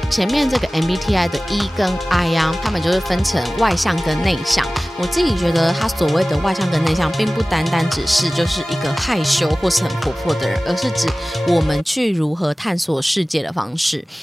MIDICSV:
0, 0, Header, 1, 4, 480
1, 0, Start_track
1, 0, Key_signature, -4, "minor"
1, 0, Tempo, 526316
1, 988, Time_signature, 4, 2, 24, 8
1, 10779, End_track
2, 0, Start_track
2, 0, Title_t, "String section"
2, 0, Program_c, 0, 48
2, 0, Note_on_c, 0, 63, 78
2, 0, Note_on_c, 0, 68, 72
2, 0, Note_on_c, 0, 70, 88
2, 951, Note_off_c, 0, 63, 0
2, 951, Note_off_c, 0, 70, 0
2, 986, Note_on_c, 0, 72, 88
2, 987, Note_on_c, 0, 65, 79
2, 2888, Note_off_c, 0, 72, 0
2, 2907, Note_on_c, 0, 70, 89
2, 4808, Note_off_c, 0, 70, 0
2, 4828, Note_on_c, 0, 73, 85
2, 6729, Note_off_c, 0, 73, 0
2, 6748, Note_on_c, 0, 75, 89
2, 8631, Note_off_c, 0, 68, 0
2, 8649, Note_off_c, 0, 75, 0
2, 8669, Note_on_c, 0, 70, 72
2, 8669, Note_on_c, 0, 73, 83
2, 10569, Note_off_c, 0, 70, 0
2, 10588, Note_on_c, 0, 68, 70
2, 10779, Note_off_c, 0, 65, 0
2, 10779, Note_off_c, 0, 68, 0
2, 10779, Note_off_c, 0, 73, 0
2, 10779, End_track
3, 0, Start_track
3, 0, Title_t, "Analog synth bass"
3, 0, Program_c, 1, 38
3, 28, Note_on_c, 1, 39, 92
3, 119, Note_off_c, 1, 39, 0
3, 270, Note_on_c, 1, 27, 95
3, 360, Note_off_c, 1, 27, 0
3, 388, Note_on_c, 1, 27, 88
3, 479, Note_off_c, 1, 27, 0
3, 508, Note_on_c, 1, 39, 91
3, 599, Note_off_c, 1, 39, 0
3, 750, Note_on_c, 1, 27, 86
3, 840, Note_off_c, 1, 27, 0
3, 870, Note_on_c, 1, 27, 87
3, 960, Note_off_c, 1, 27, 0
3, 988, Note_on_c, 1, 41, 96
3, 1170, Note_off_c, 1, 41, 0
3, 1229, Note_on_c, 1, 29, 84
3, 1320, Note_off_c, 1, 29, 0
3, 1350, Note_on_c, 1, 29, 79
3, 1440, Note_off_c, 1, 29, 0
3, 1468, Note_on_c, 1, 41, 98
3, 1651, Note_off_c, 1, 41, 0
3, 1709, Note_on_c, 1, 29, 101
3, 1800, Note_off_c, 1, 29, 0
3, 1828, Note_on_c, 1, 29, 97
3, 1920, Note_off_c, 1, 29, 0
3, 1948, Note_on_c, 1, 41, 99
3, 2039, Note_off_c, 1, 41, 0
3, 2186, Note_on_c, 1, 29, 81
3, 2278, Note_off_c, 1, 29, 0
3, 2307, Note_on_c, 1, 29, 78
3, 2399, Note_off_c, 1, 29, 0
3, 2428, Note_on_c, 1, 41, 83
3, 2611, Note_off_c, 1, 41, 0
3, 2668, Note_on_c, 1, 29, 88
3, 2759, Note_off_c, 1, 29, 0
3, 2788, Note_on_c, 1, 29, 79
3, 2879, Note_off_c, 1, 29, 0
3, 2908, Note_on_c, 1, 41, 95
3, 3091, Note_off_c, 1, 41, 0
3, 3146, Note_on_c, 1, 29, 79
3, 3238, Note_off_c, 1, 29, 0
3, 3268, Note_on_c, 1, 29, 80
3, 3359, Note_off_c, 1, 29, 0
3, 3388, Note_on_c, 1, 41, 97
3, 3570, Note_off_c, 1, 41, 0
3, 3628, Note_on_c, 1, 29, 96
3, 3719, Note_off_c, 1, 29, 0
3, 3749, Note_on_c, 1, 29, 99
3, 3840, Note_off_c, 1, 29, 0
3, 3868, Note_on_c, 1, 41, 90
3, 3960, Note_off_c, 1, 41, 0
3, 4109, Note_on_c, 1, 29, 95
3, 4200, Note_off_c, 1, 29, 0
3, 4229, Note_on_c, 1, 29, 87
3, 4320, Note_off_c, 1, 29, 0
3, 4349, Note_on_c, 1, 41, 93
3, 4440, Note_off_c, 1, 41, 0
3, 4588, Note_on_c, 1, 29, 75
3, 4679, Note_off_c, 1, 29, 0
3, 4708, Note_on_c, 1, 29, 83
3, 4799, Note_off_c, 1, 29, 0
3, 4828, Note_on_c, 1, 37, 96
3, 5010, Note_off_c, 1, 37, 0
3, 5068, Note_on_c, 1, 49, 83
3, 5159, Note_off_c, 1, 49, 0
3, 5187, Note_on_c, 1, 49, 76
3, 5279, Note_off_c, 1, 49, 0
3, 5308, Note_on_c, 1, 37, 100
3, 5490, Note_off_c, 1, 37, 0
3, 5546, Note_on_c, 1, 49, 96
3, 5638, Note_off_c, 1, 49, 0
3, 5667, Note_on_c, 1, 49, 99
3, 5759, Note_off_c, 1, 49, 0
3, 5789, Note_on_c, 1, 37, 99
3, 5880, Note_off_c, 1, 37, 0
3, 6028, Note_on_c, 1, 49, 84
3, 6119, Note_off_c, 1, 49, 0
3, 6149, Note_on_c, 1, 49, 81
3, 6240, Note_off_c, 1, 49, 0
3, 6268, Note_on_c, 1, 37, 86
3, 6451, Note_off_c, 1, 37, 0
3, 6507, Note_on_c, 1, 49, 91
3, 6599, Note_off_c, 1, 49, 0
3, 6627, Note_on_c, 1, 49, 84
3, 6719, Note_off_c, 1, 49, 0
3, 6748, Note_on_c, 1, 37, 98
3, 6931, Note_off_c, 1, 37, 0
3, 6986, Note_on_c, 1, 49, 82
3, 7078, Note_off_c, 1, 49, 0
3, 7107, Note_on_c, 1, 49, 76
3, 7199, Note_off_c, 1, 49, 0
3, 7228, Note_on_c, 1, 37, 98
3, 7411, Note_off_c, 1, 37, 0
3, 7468, Note_on_c, 1, 49, 98
3, 7559, Note_off_c, 1, 49, 0
3, 7587, Note_on_c, 1, 49, 100
3, 7679, Note_off_c, 1, 49, 0
3, 7708, Note_on_c, 1, 37, 88
3, 7799, Note_off_c, 1, 37, 0
3, 7947, Note_on_c, 1, 49, 92
3, 8039, Note_off_c, 1, 49, 0
3, 8066, Note_on_c, 1, 49, 90
3, 8158, Note_off_c, 1, 49, 0
3, 8188, Note_on_c, 1, 37, 97
3, 8279, Note_off_c, 1, 37, 0
3, 8429, Note_on_c, 1, 49, 90
3, 8520, Note_off_c, 1, 49, 0
3, 8548, Note_on_c, 1, 49, 86
3, 8639, Note_off_c, 1, 49, 0
3, 8668, Note_on_c, 1, 34, 96
3, 8851, Note_off_c, 1, 34, 0
3, 8907, Note_on_c, 1, 46, 79
3, 8999, Note_off_c, 1, 46, 0
3, 9028, Note_on_c, 1, 46, 81
3, 9119, Note_off_c, 1, 46, 0
3, 9148, Note_on_c, 1, 34, 100
3, 9331, Note_off_c, 1, 34, 0
3, 9388, Note_on_c, 1, 46, 98
3, 9479, Note_off_c, 1, 46, 0
3, 9507, Note_on_c, 1, 46, 100
3, 9599, Note_off_c, 1, 46, 0
3, 9628, Note_on_c, 1, 34, 99
3, 9719, Note_off_c, 1, 34, 0
3, 9869, Note_on_c, 1, 46, 85
3, 9960, Note_off_c, 1, 46, 0
3, 9989, Note_on_c, 1, 46, 82
3, 10080, Note_off_c, 1, 46, 0
3, 10108, Note_on_c, 1, 34, 86
3, 10291, Note_off_c, 1, 34, 0
3, 10348, Note_on_c, 1, 46, 90
3, 10439, Note_off_c, 1, 46, 0
3, 10467, Note_on_c, 1, 46, 82
3, 10559, Note_off_c, 1, 46, 0
3, 10588, Note_on_c, 1, 34, 100
3, 10771, Note_off_c, 1, 34, 0
3, 10779, End_track
4, 0, Start_track
4, 0, Title_t, "Drums"
4, 27, Note_on_c, 9, 42, 53
4, 28, Note_on_c, 9, 36, 126
4, 118, Note_off_c, 9, 42, 0
4, 119, Note_off_c, 9, 36, 0
4, 147, Note_on_c, 9, 42, 26
4, 239, Note_off_c, 9, 42, 0
4, 267, Note_on_c, 9, 42, 98
4, 359, Note_off_c, 9, 42, 0
4, 388, Note_on_c, 9, 42, 53
4, 479, Note_off_c, 9, 42, 0
4, 508, Note_on_c, 9, 36, 101
4, 508, Note_on_c, 9, 39, 116
4, 508, Note_on_c, 9, 42, 51
4, 599, Note_off_c, 9, 36, 0
4, 599, Note_off_c, 9, 39, 0
4, 599, Note_off_c, 9, 42, 0
4, 628, Note_on_c, 9, 42, 27
4, 719, Note_off_c, 9, 42, 0
4, 747, Note_on_c, 9, 42, 94
4, 838, Note_off_c, 9, 42, 0
4, 868, Note_on_c, 9, 42, 52
4, 959, Note_off_c, 9, 42, 0
4, 988, Note_on_c, 9, 36, 127
4, 988, Note_on_c, 9, 42, 50
4, 1079, Note_off_c, 9, 36, 0
4, 1079, Note_off_c, 9, 42, 0
4, 1108, Note_on_c, 9, 42, 25
4, 1199, Note_off_c, 9, 42, 0
4, 1227, Note_on_c, 9, 42, 89
4, 1318, Note_off_c, 9, 42, 0
4, 1348, Note_on_c, 9, 42, 53
4, 1439, Note_off_c, 9, 42, 0
4, 1468, Note_on_c, 9, 36, 108
4, 1468, Note_on_c, 9, 39, 119
4, 1468, Note_on_c, 9, 42, 51
4, 1559, Note_off_c, 9, 36, 0
4, 1559, Note_off_c, 9, 39, 0
4, 1559, Note_off_c, 9, 42, 0
4, 1589, Note_on_c, 9, 42, 25
4, 1680, Note_off_c, 9, 42, 0
4, 1708, Note_on_c, 9, 42, 92
4, 1799, Note_off_c, 9, 42, 0
4, 1829, Note_on_c, 9, 42, 51
4, 1920, Note_off_c, 9, 42, 0
4, 1948, Note_on_c, 9, 36, 124
4, 1949, Note_on_c, 9, 42, 52
4, 2039, Note_off_c, 9, 36, 0
4, 2040, Note_off_c, 9, 42, 0
4, 2069, Note_on_c, 9, 42, 25
4, 2160, Note_off_c, 9, 42, 0
4, 2188, Note_on_c, 9, 42, 96
4, 2279, Note_off_c, 9, 42, 0
4, 2308, Note_on_c, 9, 42, 54
4, 2399, Note_off_c, 9, 42, 0
4, 2428, Note_on_c, 9, 36, 105
4, 2429, Note_on_c, 9, 39, 121
4, 2429, Note_on_c, 9, 42, 53
4, 2519, Note_off_c, 9, 36, 0
4, 2520, Note_off_c, 9, 39, 0
4, 2520, Note_off_c, 9, 42, 0
4, 2549, Note_on_c, 9, 42, 28
4, 2640, Note_off_c, 9, 42, 0
4, 2667, Note_on_c, 9, 42, 90
4, 2758, Note_off_c, 9, 42, 0
4, 2788, Note_on_c, 9, 42, 53
4, 2879, Note_off_c, 9, 42, 0
4, 2908, Note_on_c, 9, 36, 124
4, 2908, Note_on_c, 9, 42, 50
4, 3000, Note_off_c, 9, 36, 0
4, 3000, Note_off_c, 9, 42, 0
4, 3029, Note_on_c, 9, 42, 23
4, 3120, Note_off_c, 9, 42, 0
4, 3149, Note_on_c, 9, 42, 87
4, 3240, Note_off_c, 9, 42, 0
4, 3270, Note_on_c, 9, 42, 50
4, 3361, Note_off_c, 9, 42, 0
4, 3388, Note_on_c, 9, 36, 107
4, 3390, Note_on_c, 9, 39, 121
4, 3390, Note_on_c, 9, 42, 50
4, 3479, Note_off_c, 9, 36, 0
4, 3481, Note_off_c, 9, 39, 0
4, 3481, Note_off_c, 9, 42, 0
4, 3508, Note_on_c, 9, 42, 24
4, 3600, Note_off_c, 9, 42, 0
4, 3629, Note_on_c, 9, 42, 88
4, 3720, Note_off_c, 9, 42, 0
4, 3749, Note_on_c, 9, 42, 48
4, 3840, Note_off_c, 9, 42, 0
4, 3868, Note_on_c, 9, 36, 120
4, 3868, Note_on_c, 9, 42, 50
4, 3960, Note_off_c, 9, 36, 0
4, 3960, Note_off_c, 9, 42, 0
4, 3989, Note_on_c, 9, 42, 25
4, 4080, Note_off_c, 9, 42, 0
4, 4108, Note_on_c, 9, 42, 92
4, 4199, Note_off_c, 9, 42, 0
4, 4229, Note_on_c, 9, 42, 51
4, 4320, Note_off_c, 9, 42, 0
4, 4348, Note_on_c, 9, 36, 100
4, 4348, Note_on_c, 9, 39, 119
4, 4348, Note_on_c, 9, 42, 50
4, 4439, Note_off_c, 9, 36, 0
4, 4440, Note_off_c, 9, 39, 0
4, 4440, Note_off_c, 9, 42, 0
4, 4469, Note_on_c, 9, 42, 26
4, 4560, Note_off_c, 9, 42, 0
4, 4588, Note_on_c, 9, 42, 85
4, 4679, Note_off_c, 9, 42, 0
4, 4708, Note_on_c, 9, 42, 49
4, 4799, Note_off_c, 9, 42, 0
4, 4827, Note_on_c, 9, 42, 49
4, 4828, Note_on_c, 9, 36, 118
4, 4919, Note_off_c, 9, 36, 0
4, 4919, Note_off_c, 9, 42, 0
4, 4948, Note_on_c, 9, 42, 23
4, 5039, Note_off_c, 9, 42, 0
4, 5068, Note_on_c, 9, 42, 82
4, 5159, Note_off_c, 9, 42, 0
4, 5188, Note_on_c, 9, 42, 49
4, 5279, Note_off_c, 9, 42, 0
4, 5308, Note_on_c, 9, 36, 106
4, 5309, Note_on_c, 9, 39, 110
4, 5309, Note_on_c, 9, 42, 49
4, 5399, Note_off_c, 9, 36, 0
4, 5400, Note_off_c, 9, 39, 0
4, 5400, Note_off_c, 9, 42, 0
4, 5428, Note_on_c, 9, 42, 23
4, 5520, Note_off_c, 9, 42, 0
4, 5549, Note_on_c, 9, 42, 84
4, 5640, Note_off_c, 9, 42, 0
4, 5668, Note_on_c, 9, 42, 47
4, 5759, Note_off_c, 9, 42, 0
4, 5788, Note_on_c, 9, 36, 119
4, 5788, Note_on_c, 9, 42, 49
4, 5879, Note_off_c, 9, 42, 0
4, 5880, Note_off_c, 9, 36, 0
4, 5909, Note_on_c, 9, 42, 23
4, 6000, Note_off_c, 9, 42, 0
4, 6029, Note_on_c, 9, 42, 88
4, 6120, Note_off_c, 9, 42, 0
4, 6148, Note_on_c, 9, 42, 48
4, 6240, Note_off_c, 9, 42, 0
4, 6268, Note_on_c, 9, 36, 100
4, 6269, Note_on_c, 9, 39, 117
4, 6269, Note_on_c, 9, 42, 49
4, 6360, Note_off_c, 9, 36, 0
4, 6360, Note_off_c, 9, 39, 0
4, 6360, Note_off_c, 9, 42, 0
4, 6388, Note_on_c, 9, 42, 26
4, 6480, Note_off_c, 9, 42, 0
4, 6509, Note_on_c, 9, 42, 85
4, 6600, Note_off_c, 9, 42, 0
4, 6629, Note_on_c, 9, 42, 47
4, 6720, Note_off_c, 9, 42, 0
4, 6748, Note_on_c, 9, 36, 112
4, 6749, Note_on_c, 9, 42, 47
4, 6840, Note_off_c, 9, 36, 0
4, 6840, Note_off_c, 9, 42, 0
4, 6868, Note_on_c, 9, 42, 23
4, 6959, Note_off_c, 9, 42, 0
4, 6988, Note_on_c, 9, 42, 85
4, 7079, Note_off_c, 9, 42, 0
4, 7108, Note_on_c, 9, 42, 47
4, 7199, Note_off_c, 9, 42, 0
4, 7228, Note_on_c, 9, 39, 111
4, 7228, Note_on_c, 9, 42, 47
4, 7229, Note_on_c, 9, 36, 103
4, 7320, Note_off_c, 9, 36, 0
4, 7320, Note_off_c, 9, 39, 0
4, 7320, Note_off_c, 9, 42, 0
4, 7348, Note_on_c, 9, 42, 24
4, 7439, Note_off_c, 9, 42, 0
4, 7468, Note_on_c, 9, 42, 87
4, 7559, Note_off_c, 9, 42, 0
4, 7589, Note_on_c, 9, 42, 49
4, 7680, Note_off_c, 9, 42, 0
4, 7709, Note_on_c, 9, 36, 118
4, 7709, Note_on_c, 9, 42, 48
4, 7800, Note_off_c, 9, 36, 0
4, 7800, Note_off_c, 9, 42, 0
4, 7829, Note_on_c, 9, 42, 23
4, 7920, Note_off_c, 9, 42, 0
4, 7949, Note_on_c, 9, 42, 89
4, 8040, Note_off_c, 9, 42, 0
4, 8068, Note_on_c, 9, 42, 49
4, 8159, Note_off_c, 9, 42, 0
4, 8188, Note_on_c, 9, 36, 98
4, 8189, Note_on_c, 9, 39, 113
4, 8189, Note_on_c, 9, 42, 48
4, 8280, Note_off_c, 9, 36, 0
4, 8281, Note_off_c, 9, 39, 0
4, 8281, Note_off_c, 9, 42, 0
4, 8308, Note_on_c, 9, 42, 25
4, 8399, Note_off_c, 9, 42, 0
4, 8428, Note_on_c, 9, 42, 84
4, 8519, Note_off_c, 9, 42, 0
4, 8548, Note_on_c, 9, 42, 49
4, 8639, Note_off_c, 9, 42, 0
4, 8668, Note_on_c, 9, 42, 50
4, 8669, Note_on_c, 9, 36, 111
4, 8759, Note_off_c, 9, 42, 0
4, 8760, Note_off_c, 9, 36, 0
4, 8788, Note_on_c, 9, 42, 23
4, 8879, Note_off_c, 9, 42, 0
4, 8908, Note_on_c, 9, 42, 85
4, 9000, Note_off_c, 9, 42, 0
4, 9028, Note_on_c, 9, 42, 51
4, 9119, Note_off_c, 9, 42, 0
4, 9148, Note_on_c, 9, 36, 104
4, 9148, Note_on_c, 9, 39, 110
4, 9148, Note_on_c, 9, 42, 49
4, 9239, Note_off_c, 9, 39, 0
4, 9239, Note_off_c, 9, 42, 0
4, 9240, Note_off_c, 9, 36, 0
4, 9268, Note_on_c, 9, 42, 24
4, 9360, Note_off_c, 9, 42, 0
4, 9387, Note_on_c, 9, 42, 88
4, 9479, Note_off_c, 9, 42, 0
4, 9508, Note_on_c, 9, 42, 50
4, 9599, Note_off_c, 9, 42, 0
4, 9628, Note_on_c, 9, 36, 113
4, 9628, Note_on_c, 9, 42, 50
4, 9719, Note_off_c, 9, 36, 0
4, 9719, Note_off_c, 9, 42, 0
4, 9748, Note_on_c, 9, 42, 24
4, 9839, Note_off_c, 9, 42, 0
4, 9868, Note_on_c, 9, 42, 91
4, 9960, Note_off_c, 9, 42, 0
4, 9988, Note_on_c, 9, 42, 50
4, 10079, Note_off_c, 9, 42, 0
4, 10108, Note_on_c, 9, 36, 94
4, 10109, Note_on_c, 9, 39, 110
4, 10109, Note_on_c, 9, 42, 49
4, 10199, Note_off_c, 9, 36, 0
4, 10200, Note_off_c, 9, 39, 0
4, 10200, Note_off_c, 9, 42, 0
4, 10229, Note_on_c, 9, 42, 26
4, 10320, Note_off_c, 9, 42, 0
4, 10348, Note_on_c, 9, 42, 86
4, 10439, Note_off_c, 9, 42, 0
4, 10468, Note_on_c, 9, 42, 49
4, 10560, Note_off_c, 9, 42, 0
4, 10588, Note_on_c, 9, 36, 114
4, 10589, Note_on_c, 9, 42, 53
4, 10679, Note_off_c, 9, 36, 0
4, 10680, Note_off_c, 9, 42, 0
4, 10709, Note_on_c, 9, 42, 24
4, 10779, Note_off_c, 9, 42, 0
4, 10779, End_track
0, 0, End_of_file